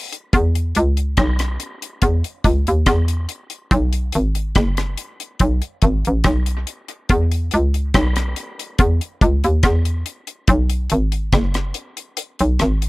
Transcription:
0.13 closed hi-hat
0.33 fm bass E2, kick, closed hi-hat
0.55 closed hi-hat
0.75 fm bass C#2, closed hi-hat
0.97 closed hi-hat
1.17 fm bass B1, kick, cross-stick, closed hi-hat
1.39 cross-stick, closed hi-hat
1.60 closed hi-hat
1.82 closed hi-hat
2.02 fm bass E2, kick, closed hi-hat
2.24 closed hi-hat
2.44 fm bass C#2, kick, closed hi-hat
2.67 fm bass D#2, closed hi-hat
2.86 fm bass E2, kick, cross-stick, closed hi-hat
3.08 closed hi-hat
3.29 closed hi-hat
3.50 closed hi-hat
3.71 fm bass B1, kick, closed hi-hat
3.93 closed hi-hat
4.12 fm bass G#1, closed hi-hat
4.35 closed hi-hat
4.55 fm bass F#1, kick, cross-stick, closed hi-hat
4.77 cross-stick, closed hi-hat
4.98 closed hi-hat
5.20 closed hi-hat
5.39 fm bass B1, kick, closed hi-hat
5.62 closed hi-hat
5.82 fm bass G#1, kick, closed hi-hat
6.05 fm bass A1, closed hi-hat
6.24 fm bass B1, kick, cross-stick, closed hi-hat
6.46 closed hi-hat
6.67 closed hi-hat
6.88 closed hi-hat
7.09 fm bass E2, kick, closed hi-hat
7.32 closed hi-hat
7.51 fm bass C#2, closed hi-hat
7.74 closed hi-hat
7.94 fm bass B1, kick, cross-stick, closed hi-hat
8.16 cross-stick, closed hi-hat
8.36 closed hi-hat
8.59 closed hi-hat
8.79 fm bass E2, kick, closed hi-hat
9.01 closed hi-hat
9.21 fm bass C#2, kick, closed hi-hat
9.44 fm bass D#2, closed hi-hat
9.63 fm bass E2, kick, cross-stick, closed hi-hat
9.85 closed hi-hat
10.06 closed hi-hat
10.27 closed hi-hat
10.48 fm bass B1, kick, closed hi-hat
10.70 closed hi-hat
10.90 fm bass G#1, closed hi-hat
11.12 closed hi-hat
11.32 fm bass F#1, kick, cross-stick, closed hi-hat
11.54 cross-stick, closed hi-hat
11.74 closed hi-hat
11.97 closed hi-hat
12.17 closed hi-hat
12.39 fm bass B1, closed hi-hat
12.59 fm bass G#1, cross-stick, closed hi-hat
12.82 closed hi-hat

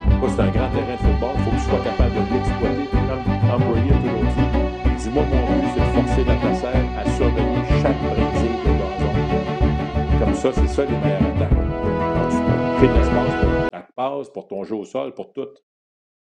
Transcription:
0.05 double bass section G1, viola section B3, violin section G4, taiko
0.10 cello section G2, violin section D4
0.25 cello section G2, viola section B3, violin section C#4
0.38 double bass section G1, cello section G2, viola section B3
0.42 violin section D4
0.56 cello section G2, viola section B3, violin section D4, taiko
0.70 double bass section G1, cello section G2, french horn section G3 B3, viola section B3
0.75 violin section C#4
1.03 double bass section G1, cello section G2, viola section B3, taiko
1.07 violin section D4
1.35 double bass section G1, cello section G2, viola section B3, violin section D4
1.51 cello section G2, viola section B3, violin section D4, taiko
1.67 double bass section G1, cello section G2, french horn section G3 B3, viola section B3, violin section C#4
1.83 cello section G2, viola section B3, violin section D4
1.99 double bass section G1, cello section G2, viola section B3, violin section D4, taiko
2.15 cello section G2, viola section B3, violin section C#4
2.30 double bass section G1, cello section G2, viola section B3, violin section D4
2.47 cello section G2, viola section B3, violin section D4, taiko
2.62 double bass section G1, cello section G2, french horn section G3 B3, viola section B3, violin section C#4
2.93 double bass section G1, cello section G2, viola section B3, violin section D4, taiko
3.25 double bass section G1, cello section G2, viola section B3, violin section D4
3.41 cello section G2, viola section B3, violin section D4, taiko low-mid
3.58 double bass section G1, cello section G2, french horn section G3 B3, viola section B3, violin section C#4, taiko mid
3.74 cello section G2, viola section B3, violin section D4, taiko low
3.89 double bass section B1, timpani B2, cello section B2, viola section B3, violin section D4 F#4, taiko
4.05 cello section B2, viola section B3, violin section C#4
4.21 double bass section B1, cello section B2, viola section B3, violin section D4
4.37 cello section B2, viola section B3, violin section D4, taiko
4.53 double bass section B1, cello section B2, french horn section F#3 D4, viola section B3, violin section C#4
4.85 double bass section B1, cello section B2, viola section B3, violin section D4, taiko
5.17 double bass section B1, cello section B2, viola section B3, violin section D4
5.32 cello section B2, viola section B3, violin section D4, taiko
5.48 double bass section B1, cello section B2, french horn section F#3 D4, viola section B3, violin section C#4
5.63 cello section B2, viola section B3, violin section D4
5.79 double bass section B1, cello section B2, viola section B3, violin section D4, taiko
5.95 cello section B2, viola section B3, violin section C#4
6.10 double bass section B1, cello section B2, viola section B3, violin section D4
6.26 cello section B2, viola section B3, violin section D4, taiko
6.42 double bass section B1, cello section B2, viola section B3, violin section C#4
6.46 french horn section F#3 D4
6.74 double bass section B1, cello section B2, viola section B3, violin section D4, taiko
7.05 double bass section B1, cello section B2, viola section B3, violin section D4
7.22 cello section B2, viola section B3, violin section D4, taiko
7.37 double bass section B1, cello section B2, french horn section F#3 D4, viola section B3, violin section C#4
7.53 cello section B2, viola section B3, violin section D4
7.69 double bass section D2, cello section D3, viola section A3, violin section D4 F#4, taiko
7.86 cello section D3, viola section A3, violin section C#4
8.02 double bass section D2, cello section D3, viola section A3, violin section D4
8.17 cello section D3, viola section A3, violin section D4, taiko
8.34 double bass section D2, cello section D3, french horn section F#3 D4, viola section A3, violin section C#4
8.66 double bass section D2, cello section D3, viola section A3, violin section D4, taiko
8.99 double bass section D2, cello section D3, viola section A3, violin section D4
9.14 cello section D3, viola section A3, violin section D4, taiko
9.29 double bass section D2, cello section D3, french horn section F#3 D4, viola section A3, violin section C#4
9.46 cello section D3, viola section A3, violin section D4
9.61 double bass section D2, cello section D3, viola section A3, violin section D4, taiko
9.79 cello section D3, viola section A3, violin section C#4
9.94 double bass section D2, cello section D3, viola section A3, violin section D4
10.09 cello section D3, viola section A3, violin section D4, taiko
10.25 double bass section D2, cello section D3, french horn section F#3 D4, viola section A3, violin section C#4
10.57 double bass section D2, cello section D3, viola section A3, violin section D4, taiko
10.88 double bass section D2, cello section D3, viola section A3, violin section D4
11.03 cello section D3, viola section A3, violin section D4, taiko mid
11.21 double bass section D2, cello section D3, french horn section F#3 D4, viola section A3, violin section C#4, taiko high
11.36 cello section D3, viola section A3, violin section D4, taiko low
11.51 double bass section E1, tuba E1, cello section E2, trombone section B2 G#3, viola section E3, violin section B3 B4, woodwind section B3 G#4 B4 E5, french horn section B3 E4, trumpet section B4, taiko
11.68 taiko mid
11.84 double bass section E1, tuba E1, cello section E2, viola section G#3
11.99 cello section E2, viola section E3
12.16 double bass section E1, tuba E1, cello section E2, viola section E3
12.32 cello section E2, viola section G#3
12.47 tuba E1, double bass section E1, cello section E2, viola section E3
12.63 taiko mid
12.79 tuba E1, double bass section E1, cello section E2, viola section G#3
12.95 cello section E2, viola section E3, taiko
13.10 tuba E1, double bass section E1, cello section E2, viola section E3
13.27 cello section E2, viola section G#3, taiko mid
13.42 tuba E1, double bass section E1, cello section E2, viola section E3, taiko
13.58 taiko mid

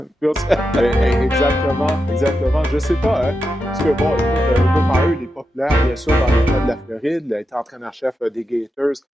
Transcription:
0.36 upright bass G1, trombone section F3 F4, high bongo, high conga, high timbale, claves
0.55 trombone section G2 G3, grand piano A#3 A#4 D5, high bongo, high conga
0.74 high bongo, high conga, high timbale, low timbale
0.91 upright bass C2, trombone section A#2 A#3, grand piano G3 G4 G5, low conga, high timbale, claves
1.10 trombone section A#2 A#3, high bongo, high conga, low conga
1.29 trombone section C3 C4, grand piano C4 C5 D5, high bongo, high timbale
1.50 upright bass F2, high bongo, low bongo, high conga, high timbale, low timbale, claves
1.68 trombone section C3 C4, grand piano G3 G4 G5, high bongo, high conga
1.88 grand piano G3 G4 G5, high bongo, high conga, high timbale
2.07 grand piano C4 C5 F5, high bongo, high conga
2.26 high bongo, high conga, high timbale, low timbale, claves
2.45 upright bass C2, grand piano C4 C5 D5, high conga
2.64 high bongo, high conga, high timbale, claves
2.83 grand piano C4 C5 D5, high bongo, high conga, high timbale
3.02 upright bass G1, high bongo, low bongo, high conga, low timbale
3.22 grand piano G3 G4 G5, high bongo, high conga
3.41 trombone section F3 F4, high bongo, high conga, high timbale, claves
3.60 trombone section G2 G3, grand piano A#3 A#4 D5, high bongo, high conga
3.79 high bongo, high conga, high timbale, low timbale
3.98 upright bass C2, trombone section A#2 A#3, grand piano G3 G4 G5, low conga, high timbale, claves
4.18 high bongo, high conga, low conga
4.36 grand piano C4 C5 D5, high bongo, high timbale
4.56 upright bass F2, trombone section C3 C4, high bongo, low bongo, high conga, high timbale, low timbale, claves
4.75 grand piano G3 G4 G5, high bongo, high conga
4.94 upright bass F2, trombone section C3 F3 G3, grand piano F4 G4 C5, low bongo, high conga, high timbale, claves
5.69 upright bass C2, trombone section D3 D#3 G3, grand piano C5 D5 D#5, low bongo, high conga, high timbale, claves
6.08 upright bass C2, trombone section D3 D#3 G3, grand piano C5 D5 D#5, low bongo, high conga, high timbale, claves
6.27 upright bass C2, trombone section D3 D#3 G3, grand piano C5 D5 D#5, low bongo, high conga, high timbale, claves
6.46 upright bass G1, grand piano G3 D4 G4 A#4 D5 G5, trombone section G3, low bongo, low conga, low timbale, claves

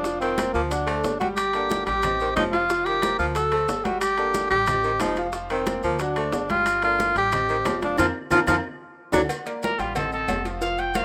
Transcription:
Already playing: upright bass F1, tenor saxophone D4
0.04 grand piano F3 F4 F5, high bongo, high conga, maracas
0.21 baritone saxophone D#3, tenor saxophone C4, high conga, high timbale, maracas
0.38 grand piano A#3 A#4 C5, high bongo, high conga, high timbale, low timbale, claves, maracas
0.54 upright bass D2, baritone saxophone F3, tenor saxophone A#3, high bongo, high conga, maracas
0.71 grand piano F#3 F#4 F#5, tenor saxophone D4, high bongo, high conga, high timbale, maracas
0.87 baritone saxophone A3, grand piano A3 A4 C5, high bongo, high conga, high timbale, claves, maracas
1.04 upright bass G1, high bongo, low bongo, high conga, low timbale, maracas
1.20 grand piano G3 G4 G5, tenor saxophone F#4, high bongo, high conga, high timbale, maracas
1.36 tenor saxophone G4, high bongo, high conga, high timbale, claves, maracas
1.53 baritone saxophone D3, grand piano A#3 A#4 D5, high bongo, high conga, high timbale, maracas
1.70 high bongo, high conga, low timbale, maracas
1.86 upright bass A1, grand piano G3 G4 G5, tenor saxophone G4, high bongo, high conga, high timbale, maracas
2.03 grand piano C4 C5 D#5, high bongo, high conga, low conga, high timbale, claves, maracas
2.20 baritone saxophone D#3, grand piano C4 C5 D#5, high conga, maracas
2.36 upright bass F1, baritone saxophone F3, tenor saxophone D#4, high bongo, low bongo, high conga, high timbale, low timbale, claves, maracas
2.52 grand piano F3 F4 F5, tenor saxophone F4, high bongo, high timbale, maracas
2.70 grand piano F3 F4 F5, high bongo, high conga, maracas
2.85 baritone saxophone D#3, tenor saxophone G4, high conga, high timbale, maracas
3.02 grand piano A#3 A#4 C5, high bongo, high conga, high timbale, low timbale, claves, maracas
3.19 upright bass D2, baritone saxophone F3, tenor saxophone F4, high bongo, high conga, maracas
3.35 grand piano F#3 F#4 F#5, tenor saxophone A4, high bongo, high conga, high timbale, maracas
3.52 baritone saxophone A3, grand piano A3 A4 C5, high bongo, high conga, high timbale, claves, maracas
3.68 upright bass G1, high bongo, low bongo, high conga, low timbale, maracas
3.84 grand piano G3 G4 G5, tenor saxophone F#4, high bongo, high conga, high timbale, maracas
4.01 tenor saxophone G4, high bongo, high conga, high timbale, claves, maracas
4.18 baritone saxophone D3, grand piano A#3 A#4 D5, high bongo, high conga, high timbale, maracas
4.34 high bongo, high conga, low timbale, maracas
4.50 upright bass A1, grand piano G3 G4 G5, tenor saxophone G4, high conga, high timbale, maracas
4.67 grand piano C4 C5 D#5, high bongo, high conga, low conga, high timbale, claves, maracas
4.84 baritone saxophone D#3, grand piano C4 C5 D#5, high conga, maracas
5.00 upright bass F1, baritone saxophone F3, tenor saxophone D#4, high bongo, low bongo, high conga, high timbale, low timbale, claves, maracas
5.16 grand piano F3 F4 F5, high bongo, high timbale, maracas
5.33 grand piano F3 F4 F5, high bongo, high conga, maracas
5.50 baritone saxophone D#3, tenor saxophone C4, high conga, high timbale, maracas
5.66 grand piano A#3 A#4 C5, high bongo, high conga, high timbale, low timbale, claves, maracas
5.83 upright bass D2, baritone saxophone F3, tenor saxophone A#3, high bongo, high conga, maracas
5.99 grand piano F#3 F#4 F#5, tenor saxophone D4, high bongo, high conga, high timbale, maracas
6.16 grand piano A3 A4 C5, baritone saxophone A3, high bongo, high conga, high timbale, claves, maracas
6.32 upright bass G1, high bongo, low bongo, high conga, low timbale, maracas
6.49 grand piano G3 G4 G5, tenor saxophone F4, high bongo, high conga, high timbale, maracas
6.66 high bongo, high conga, high timbale, claves, maracas
6.82 baritone saxophone D3, grand piano A#3 A#4 D5, tenor saxophone F4, high bongo, high conga, high timbale, maracas
6.98 high bongo, high conga, low timbale, maracas
7.16 upright bass A1, grand piano G3 G4 G5, tenor saxophone G4, high bongo, high conga, high timbale, maracas
7.32 grand piano C4 C5 D#5, high bongo, high conga, low conga, high timbale, claves, maracas
7.49 baritone saxophone D#3, grand piano C4 C5 D#5, high conga, maracas
7.65 upright bass F1, baritone saxophone F3, high bongo, low bongo, high conga, high timbale, low timbale, claves, maracas
7.81 grand piano F3 F4 F5, tenor saxophone D4, high bongo, high conga, high timbale, maracas
7.97 upright bass F2, baritone saxophone F3, grand piano C4 F4 A#4, tenor saxophone F4, low bongo, low conga, high timbale, claves, maracas
8.31 upright bass F2, baritone saxophone F3, grand piano C4 F4 A#4, tenor saxophone F4, low bongo, low conga, high timbale, claves, maracas
8.47 upright bass F2, baritone saxophone F3, grand piano C4 F4 A#4, tenor saxophone F4, low bongo, low conga, high timbale, claves, maracas
9.12 upright bass D2, baritone saxophone F#3, tenor saxophone D4, grand piano D4 F#4 A4, low bongo, low conga, high timbale, claves, maracas
9.29 cowbell, high conga, low agogo, claves, maracas
9.46 grand piano A#3 A#4 D5, high conga, low agogo, maracas
9.63 trumpet A#4, cowbell, high conga, low timbale, maracas
9.79 upright bass A1, grand piano G3 G4 G5, trumpet F4, high conga, low agogo, maracas
9.95 grand piano C4 C5 D#5, trumpet A4, cowbell, high conga, low conga, low agogo, claves, maracas
10.12 grand piano C4 C5 D#5, trumpet A4, high conga, maracas
10.28 upright bass F1, cowbell, high conga, low timbale, low agogo, claves, maracas
10.45 grand piano F3 F4 F5, cowbell, low agogo, maracas
10.61 grand piano F3 F4 F5, trumpet F5, cowbell, high conga, maracas
10.78 trumpet G5, high conga, low agogo, maracas
10.94 grand piano A#3 A#4 C5, trumpet F5, cowbell, high conga, low timbale, low agogo, claves, maracas

